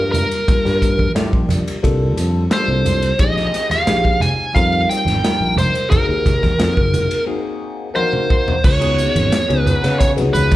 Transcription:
0.00 0.25 G2 medium
0.00 0.41 G3 medium
0.00 0.41 A#3 medium
0.00 0.41 D4 medium
0.00 0.41 F4 medium
0.00 0.11 A#4 medium
0.00 0.41 A#4 medium
0.12 1.11 A#4 medium
0.12 hi-hat pedal medium
0.12 ride medium
0.12 low conga medium
0.31 ride medium
0.47 1.08 G3 medium
0.47 1.08 A#3 medium
0.47 1.09 D4 medium
0.47 1.08 F4 medium
0.47 1.09 A#4 medium
0.47 muted fretless electric bass stroke soft
0.47 kick loud
0.47 ride medium
0.65 1.07 G2 medium
0.65 snare soft
0.82 kick medium
0.82 hi-hat pedal medium
0.82 ride medium
0.98 kick medium
0.98 high conga medium
1.15 1.30 A2 medium
1.15 1.76 G3 medium
1.15 1.76 A#3 medium
1.15 1.76 D4 medium
1.15 1.77 F4 medium
1.15 1.77 G4 medium
1.15 snare medium
1.15 ride medium
1.33 1.61 A#1 medium
1.33 kick medium
1.49 hi-hat pedal medium
1.49 ride medium
1.49 low conga medium
1.68 ride medium
1.83 2.17 C2 medium
1.83 2.44 G3 medium
1.83 2.44 A#3 medium
1.83 2.44 D4 medium
1.83 2.44 F4 medium
1.83 2.44 A4 medium
1.83 kick medium
1.83 ride medium
2.17 2.46 F2 medium
2.17 hi-hat pedal medium
2.17 ride medium
2.50 3.12 G3 medium
2.50 3.12 A#3 medium
2.50 3.12 D4 medium
2.50 3.12 F4 medium
2.50 3.12 A4 medium
2.50 3.22 C5 medium
2.50 snare loud
2.50 ride medium
2.68 3.11 C2 medium
2.85 hi-hat pedal medium
2.85 ride medium
2.85 low conga medium
3.02 ride medium
3.19 3.48 A#1 medium
3.19 3.80 C4 medium
3.19 3.80 D#4 medium
3.19 3.80 F4 medium
3.19 3.80 G4 medium
3.19 3.80 G#4 medium
3.19 3.68 D#5 medium
3.19 kick medium
3.19 ride medium
3.37 snare soft
3.54 snare soft
3.54 hi-hat pedal medium
3.54 ride soft
3.70 4.23 F5 medium
3.70 muted fretless electric bass stroke soft
3.70 snare soft
3.70 ride medium
3.70 high conga medium
3.86 4.16 A#1 medium
3.86 4.48 C4 medium
3.86 4.48 D#4 medium
3.86 4.48 F4 medium
3.86 4.48 G4 medium
3.86 4.48 G#4 medium
3.86 snare medium
3.86 ride medium
4.05 kick medium
4.20 4.53 G#5 medium
4.20 hi-hat pedal medium
4.20 ride soft
4.20 low conga medium
4.53 4.84 F2 medium
4.53 5.15 G3 medium
4.53 5.16 C4 medium
4.53 5.16 D#4 medium
4.53 5.16 F4 medium
4.53 5.16 A#4 medium
4.53 4.87 F5 medium
4.53 kick medium
4.53 ride medium
4.90 5.54 G5 medium
4.90 hi-hat pedal medium
4.90 ride medium
5.05 5.21 G#1 medium
5.05 snare soft
5.05 ride medium
5.05 high conga medium
5.23 5.84 G3 medium
5.23 5.84 C4 medium
5.23 5.84 D#4 medium
5.23 5.84 F4 medium
5.23 5.85 A#4 medium
5.23 muted fretless electric bass stroke soft
5.23 snare loud
5.23 ride medium
5.40 5.69 A#1 medium
5.56 5.90 C5 medium
5.56 hi-hat pedal medium
5.56 ride medium
5.56 low conga medium
5.75 ride medium
5.90 6.52 A#3 medium
5.90 6.53 C4 medium
5.90 6.53 D#4 medium
5.90 6.53 F#4 medium
5.90 6.53 G#4 medium
5.90 7.23 A#4 medium
5.90 kick loud
5.90 ride medium
5.90 low conga medium
6.09 6.51 D#2 medium
6.25 kick medium
6.25 snare soft
6.25 hi-hat pedal medium
6.25 ride medium
6.25 low conga medium
6.43 kick medium
6.43 snare soft
6.43 high conga medium
6.58 6.74 F2 medium
6.58 7.20 A#3 medium
6.58 7.20 C4 medium
6.58 7.20 D#4 medium
6.58 7.20 F#4 medium
6.58 7.20 G#4 medium
6.58 snare loud
6.58 ride medium
6.77 7.05 F#1 medium
6.77 kick medium
6.94 hi-hat pedal medium
6.94 ride medium
6.94 low conga medium
7.11 ride medium
7.26 7.88 A#3 medium
7.26 7.88 C4 medium
7.26 7.88 D#4 medium
7.26 7.88 F#4 medium
7.26 7.88 G#4 medium
7.94 8.56 A#3 medium
7.94 8.56 C4 medium
7.94 8.56 D#4 medium
7.94 8.56 F#4 medium
7.94 8.56 A#4 loud
7.94 8.66 C5 medium
7.94 high tom medium
8.13 mid tom medium
8.30 kick medium
8.48 floor tom medium
8.64 9.07 C#2 medium
8.64 9.59 C#5 medium
8.64 kick loud
8.64 crash medium
8.80 9.41 B3 medium
8.80 9.41 C#4 medium
8.80 9.41 D#4 medium
8.80 9.42 F#4 medium
8.80 9.42 G#4 medium
8.80 ride medium
8.98 hi-hat pedal medium
9.15 9.29 G#1 medium
9.15 ride medium
9.15 high conga medium
9.32 snare medium
9.32 hi-hat pedal medium
9.32 ride medium
9.48 9.78 C#2 medium
9.48 10.09 B3 medium
9.48 10.10 C#4 medium
9.48 10.10 D#4 medium
9.48 10.10 F#4 medium
9.48 10.10 G#4 medium
9.48 ride medium
9.59 9.98 B4 medium
9.66 hi-hat pedal medium
9.66 low conga medium
9.84 10.20 C#3 medium
9.84 snare soft
9.84 ride medium
10.00 10.09 C#5 medium
10.00 kick medium
10.00 hi-hat pedal medium
10.00 ride medium
10.16 10.32 C#2 medium
10.16 10.55 B3 medium
10.16 10.55 C#4 medium
10.16 10.55 D#4 medium
10.16 10.55 F#4 medium
10.16 10.55 G#4 medium
10.16 ride medium
10.33 10.55 C#2 medium
10.33 10.55 B4 medium
10.33 hi-hat pedal medium
10.33 high conga medium
10.51 kick medium
10.51 ride medium
10.51 high conga medium

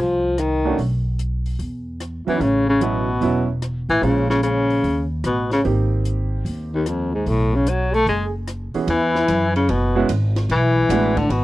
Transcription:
0.00 0.74 C2 medium
0.00 0.41 F3 medium
0.00 0.41 F4 medium
0.38 0.79 D#3 medium
0.38 0.79 D#4 medium
0.38 cross-stick medium
0.38 closed hi-hat soft
0.65 0.77 A3 medium
0.65 0.77 C#4 medium
0.65 0.78 D4 medium
0.65 0.78 F#4 medium
0.78 1.55 B1 medium
0.78 open hi-hat soft
1.19 closed hi-hat medium
1.46 open hi-hat soft
1.59 2.23 E2 medium
1.59 open hi-hat soft
2.00 cross-stick medium
2.00 closed hi-hat medium
2.27 2.43 E3 medium
2.27 2.39 F#3 medium
2.27 2.39 B3 soft
2.27 2.39 C#4 medium
2.27 2.43 E4 medium
2.27 2.39 E4 medium
2.27 muted upright bass stroke soft
2.27 open hi-hat soft
2.40 3.17 A1 medium
2.40 2.68 C#3 medium
2.40 2.67 C#4 medium
2.40 open hi-hat soft
2.67 2.84 C#3 medium
2.67 2.83 C#4 medium
2.81 3.49 B2 medium
2.81 3.05 F#3 medium
2.81 3.49 B3 medium
2.81 3.06 B3 medium
2.81 3.06 C#4 soft
2.81 3.06 E4 medium
2.81 closed hi-hat soft
3.21 3.85 E1 medium
3.21 3.46 F#3 medium
3.21 3.46 B3 medium
3.21 3.46 C#4 medium
3.21 3.46 E4 medium
3.21 open hi-hat soft
3.62 cross-stick medium
3.62 closed hi-hat soft
3.89 4.01 A1 medium
3.89 4.05 E3 medium
3.89 4.05 E4 medium
3.89 open hi-hat soft
4.02 4.79 A#1 medium
4.02 4.29 C#3 medium
4.02 4.83 G#3 soft
4.02 4.83 C#4 soft
4.02 4.30 C#4 medium
4.02 4.84 F4 medium
4.02 4.83 C5 soft
4.02 open hi-hat soft
4.30 4.42 C#3 medium
4.30 4.43 C#4 medium
4.30 snare soft
4.43 5.07 C#3 medium
4.43 5.07 C#4 medium
4.43 closed hi-hat medium
4.70 open hi-hat soft
4.84 5.21 D#2 medium
4.84 open hi-hat soft
5.24 5.61 A1 medium
5.24 5.50 B2 medium
5.24 5.50 B3 medium
5.24 cross-stick medium
5.24 closed hi-hat soft
5.51 5.60 C#3 medium
5.51 5.64 C#4 medium
5.51 snare soft
5.51 open hi-hat soft
5.64 6.42 G#1 medium
5.64 6.78 A#3 medium
5.64 6.78 C4 soft
5.64 6.78 D#4 soft
5.64 6.78 G4 medium
5.64 open hi-hat soft
6.05 closed hi-hat soft
6.45 7.22 D#2 medium
6.45 open hi-hat soft
6.73 6.90 D#2 medium
6.73 6.89 D#3 medium
6.86 7.14 F2 medium
6.86 7.12 F3 medium
6.86 cross-stick medium
6.86 closed hi-hat soft
7.13 7.31 G#2 medium
7.13 7.28 G#3 medium
7.26 8.03 B1 medium
7.26 7.57 A2 medium
7.26 7.55 A3 medium
7.26 open hi-hat soft
7.53 7.70 C#3 medium
7.53 7.70 C#4 medium
7.67 7.96 F#3 medium
7.67 7.95 F#4 medium
7.67 closed hi-hat soft
7.94 8.08 A3 loud
7.94 8.07 A4 medium
7.94 open hi-hat soft
8.06 8.70 F#1 medium
8.06 8.25 G#3 medium
8.06 8.33 G#4 medium
8.06 open hi-hat soft
8.48 cross-stick medium
8.48 closed hi-hat medium
8.74 8.87 E3 medium
8.74 8.87 B3 soft
8.74 8.87 C#4 soft
8.74 8.87 F#4 medium
8.74 8.87 G#4 medium
8.74 muted upright bass stroke soft
8.74 open hi-hat soft
8.87 9.27 E2 medium
8.87 9.53 E3 medium
8.87 9.52 E4 medium
8.87 ride medium
9.15 snare soft
9.28 9.68 F#2 medium
9.28 hi-hat pedal medium
9.28 ride medium
9.56 9.71 C#3 medium
9.56 9.72 C#4 medium
9.56 ride soft
9.69 10.08 F#1 medium
9.69 10.10 B2 medium
9.69 10.10 B3 medium
9.69 ride medium
9.95 10.08 G#3 medium
9.95 10.08 B3 medium
9.95 10.08 C#4 medium
9.95 10.08 E4 medium
9.95 10.08 F#4 medium
10.09 10.48 G#1 medium
10.09 hi-hat pedal medium
10.09 ride medium
10.36 snare soft
10.36 ride soft
10.49 10.89 B1 medium
10.49 11.19 E3 medium
10.49 11.19 E4 medium
10.49 ride medium
10.89 11.29 A1 medium
10.89 11.15 G#3 medium
10.89 11.14 B3 medium
10.89 11.15 D4 medium
10.89 11.15 E4 medium
10.89 11.15 F#4 medium
10.89 hi-hat pedal medium
10.89 ride medium
11.17 11.33 D3 medium
11.17 11.33 D4 medium
11.17 kick medium
11.17 ride soft
11.29 11.43 G#1 medium
11.29 11.43 B2 medium
11.29 11.43 B3 medium
11.29 ride medium

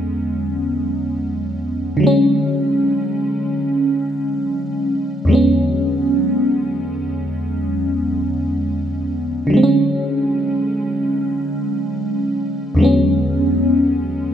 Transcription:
0.00 1.48 E2 medium
0.00 1.49 D3 medium
0.00 1.50 F#3 medium
0.00 1.51 G#3 medium
0.00 1.52 B3 medium
0.00 1.53 C#4 medium
1.97 5.23 D3 medium
1.97 5.24 F#3 medium
2.03 5.26 G#3 medium
2.03 5.28 C#4 medium
5.25 8.98 E2 medium
5.25 8.99 D3 medium
5.25 9.00 F#3 medium
5.31 9.01 G#3 medium
5.31 9.02 B3 medium
5.31 9.03 C#4 medium
9.47 12.73 D3 medium
9.47 12.74 F#3 medium
9.54 12.76 G#3 medium
9.54 9.61 C4 medium
9.63 12.81 C#4 medium
12.75 14.34 E2 medium
12.75 14.34 D3 medium
12.75 14.34 F#3 medium
12.80 14.34 G#3 medium
12.80 14.34 B3 medium
12.84 14.34 C#4 medium

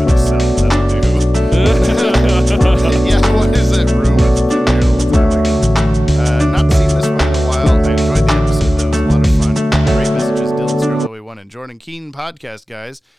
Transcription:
0.00 0.10 D3 medium
0.00 0.10 D4 medium
0.00 0.10 C#5 medium
0.06 0.50 B1 loud
0.06 1.34 A3 medium
0.06 1.61 B3 medium
0.06 1.62 F#4 medium
0.06 1.63 A4 medium
0.06 kick loud
0.06 cabasa medium
0.10 1.64 C#5 medium
0.10 1.64 D5 medium
0.26 cabasa soft
0.40 open hi-hat medium
0.57 0.97 F#1 medium
0.57 cabasa medium
0.71 2.60 D4 medium
0.71 clap medium
0.71 cabasa soft
0.89 cabasa soft
1.03 1.45 B1 medium
1.03 open hi-hat medium
1.20 cabasa medium
1.34 1.97 A3 medium
1.34 cabasa medium
1.52 1.92 B1 loud
1.52 cabasa soft
1.63 2.56 B3 medium
1.63 2.57 F#4 medium
1.63 2.57 A4 medium
1.63 kick loud
1.63 open hi-hat medium
1.68 2.58 C#5 medium
1.68 2.59 D5 medium
1.84 cabasa medium
1.98 3.23 A3 medium
1.98 cabasa medium
2.15 2.55 B1 medium
2.15 clap medium
2.15 cabasa soft
2.29 open hi-hat medium
2.47 cabasa medium
2.58 3.03 B1 loud
2.58 4.14 B3 medium
2.58 4.50 D4 medium
2.58 4.15 F#4 medium
2.58 4.15 A4 medium
2.58 kick loud
2.58 cabasa medium
2.62 4.16 C#5 medium
2.62 4.17 D5 medium
2.78 cabasa soft
2.92 open hi-hat medium
3.09 3.50 F#1 medium
3.09 cabasa medium
3.24 3.87 A3 loud
3.24 clap medium
3.24 cabasa soft
3.42 cabasa soft
3.55 3.97 B1 medium
3.55 open hi-hat medium
3.73 cabasa medium
3.87 5.13 A3 medium
3.87 cabasa medium
4.04 4.44 B1 loud
4.04 cabasa soft
4.16 5.09 B3 medium
4.16 5.09 F#4 medium
4.16 5.10 A4 medium
4.16 kick loud
4.16 open hi-hat medium
4.20 5.11 C#5 medium
4.20 5.11 D5 medium
4.36 cabasa medium
4.50 6.40 D4 medium
4.50 cabasa medium
4.68 5.08 B1 medium
4.68 clap medium
4.68 cabasa soft
4.82 kick medium
4.82 open hi-hat medium
5.00 cabasa medium
5.11 5.55 D2 medium
5.11 6.67 D3 medium
5.11 5.76 A3 medium
5.11 6.67 D4 medium
5.11 6.68 F#4 medium
5.11 kick loud
5.11 cabasa medium
5.15 6.69 C#5 medium
5.15 6.69 E5 medium
5.31 cabasa soft
5.45 open hi-hat medium
5.62 6.03 A1 medium
5.62 cabasa medium
5.76 7.02 A3 medium
5.76 clap medium
5.76 cabasa soft
5.94 cabasa soft
6.08 6.50 D2 medium
6.08 open hi-hat medium
6.26 cabasa medium
6.40 8.29 D4 medium
6.40 cabasa medium
6.57 6.97 D2 loud
6.57 cabasa soft
6.69 7.61 D3 medium
6.69 7.62 D4 medium
6.69 7.63 F#4 medium
6.69 kick medium
6.69 open hi-hat medium
6.73 7.63 C#5 medium
6.73 7.64 E5 medium
6.89 cabasa medium
7.03 7.66 A3 loud
7.03 cabasa medium
7.20 7.60 D2 medium
7.20 clap medium
7.20 cabasa soft
7.34 open hi-hat medium
7.52 cabasa medium
7.63 8.08 D2 loud
7.63 9.19 D3 medium
7.63 8.92 A3 medium
7.63 9.20 D4 medium
7.63 9.21 F#4 medium
7.63 kick loud
7.63 cabasa medium
7.68 9.21 C#5 medium
7.68 9.22 E5 medium
7.84 cabasa soft
7.98 open hi-hat medium
8.15 8.55 A1 medium
8.15 cabasa medium
8.29 10.81 D4 medium
8.29 clap medium
8.29 cabasa soft
8.47 cabasa soft
8.61 9.03 D2 loud
8.61 kick medium
8.61 open hi-hat medium
8.79 cabasa medium
8.93 9.55 A3 loud
8.93 cabasa medium
9.10 9.50 D2 loud
9.10 cabasa soft
9.24 kick loud
9.24 open hi-hat loud
9.42 cabasa medium
9.56 9.87 A3 medium
9.56 cabasa medium
9.73 9.84 D2 medium
9.73 clap medium
9.73 cabasa soft
9.86 10.15 D3 medium
9.86 10.18 A3 loud
9.86 10.15 D4 medium
9.86 10.15 F#4 medium
9.86 10.16 C#5 medium
9.86 10.16 E5 medium
9.86 kick medium
9.86 open hi-hat medium
10.05 cabasa medium
10.16 11.07 D3 medium
10.16 11.07 A3 medium
10.16 11.07 B3 medium
10.16 11.07 F#4 medium
10.16 11.07 A4 medium
10.16 cabasa soft
10.21 11.07 C#5 medium
10.21 11.07 D5 medium
10.37 cabasa soft
10.68 cabasa medium
10.82 11.07 D4 medium
10.82 cabasa soft
11.00 cabasa soft

